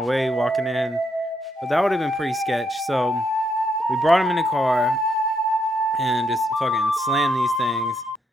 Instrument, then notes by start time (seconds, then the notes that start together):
flute
0.17 E5
1.57 G5
2.92 A5
3.81 A#5
4.27 A5
5.60 A5
6.53 D6
6.98 C6